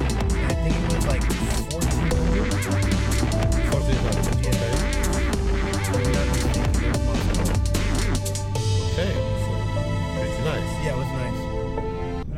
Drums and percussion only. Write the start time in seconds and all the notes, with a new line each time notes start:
0.10 closed hi-hat
0.21 kick
0.30 open hi-hat
0.50 kick, closed hi-hat
0.70 snare
0.90 closed hi-hat
1.01 shaker
1.10 kick, closed hi-hat
1.21 closed hi-hat
1.30 snare, closed hi-hat, shaker
1.50 closed hi-hat
1.54 closed hi-hat
1.57 closed hi-hat
1.71 closed hi-hat
1.82 shaker
1.91 open hi-hat
2.11 kick, closed hi-hat, ride
2.51 closed hi-hat, ride
2.62 shaker
2.71 closed hi-hat
2.82 closed hi-hat
2.91 snare, closed hi-hat, ride
3.12 closed hi-hat, shaker
3.15 closed hi-hat
3.18 closed hi-hat
3.32 closed hi-hat, ride
3.43 kick
3.52 open hi-hat
3.72 kick, closed hi-hat, ride
3.92 snare
4.12 closed hi-hat, ride
4.23 shaker
4.32 kick, closed hi-hat
4.43 closed hi-hat
4.53 snare, closed hi-hat, ride, shaker
4.73 closed hi-hat
4.76 closed hi-hat
4.79 closed hi-hat
4.93 closed hi-hat, ride
5.04 shaker
5.13 open hi-hat
5.33 kick, closed hi-hat, ride
5.73 closed hi-hat, ride
5.84 shaker
5.94 closed hi-hat
6.05 closed hi-hat
6.14 snare, closed hi-hat, ride
6.34 closed hi-hat, shaker
6.37 closed hi-hat
6.40 closed hi-hat
6.54 closed hi-hat, ride
6.65 kick
6.74 open hi-hat
6.94 kick, closed hi-hat, ride
7.14 snare
7.34 closed hi-hat, ride
7.45 shaker
7.55 kick, closed hi-hat
7.66 closed hi-hat
7.75 snare, closed hi-hat, ride, shaker
7.95 closed hi-hat
7.99 closed hi-hat
8.02 closed hi-hat
8.15 closed hi-hat, ride
8.26 closed hi-hat, shaker
8.35 open hi-hat
8.55 crash